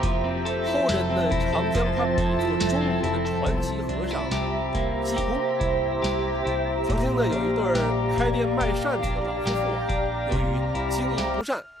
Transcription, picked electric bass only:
0.04 0.79 F1 loud
0.90 1.27 F1 loud
1.32 1.70 E1 medium
1.75 2.13 F1 loud
2.18 2.55 F1 loud
2.62 2.99 F1 loud
3.04 3.41 F1 loud
3.47 3.84 C2 medium
3.89 4.27 C2 medium
4.32 4.70 C2 medium
4.75 5.32 C2 medium
5.61 5.99 C2 medium
6.04 6.41 C2 medium
6.46 6.84 C2 medium
6.90 7.27 A#1 medium
7.32 7.69 A#1 medium
7.75 8.12 A#1 medium
8.18 8.74 A#1 medium
9.04 9.41 A#1 medium
9.46 9.84 A#1 medium
9.90 10.27 A#1 medium
10.32 10.70 C2 medium
10.75 11.13 C2 medium
11.18 11.41 C2 medium

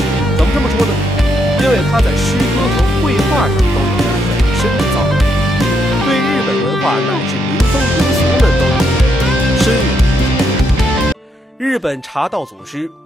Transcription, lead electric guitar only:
0.00 0.95 A#4 medium
1.18 1.56 D5 medium
1.58 1.79 C5 medium
1.78 2.59 A#4 medium
2.60 3.64 G4 medium
3.64 4.16 F4 medium
4.43 4.62 A#4 medium
4.59 4.78 C5 medium
4.79 5.11 D5 medium
5.12 5.20 C5 medium
5.20 5.61 D5 medium
5.62 5.92 C5 medium
5.93 6.02 A#4 medium
6.02 7.17 G4 medium
7.62 7.80 A4 medium
7.80 7.99 C5 medium
8.01 8.41 D5 loud
8.41 8.74 C5 medium
8.71 8.79 G4 medium
8.80 9.21 A#4 medium
9.22 9.77 C5 medium
10.79 10.98 A4 loud
10.97 11.12 C5 medium

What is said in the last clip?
怎么这么说呢？因为他在诗歌和绘画上都有着很深的造诣。对日本文化乃至民风民俗呢，都有着深远的影响。日本茶道祖师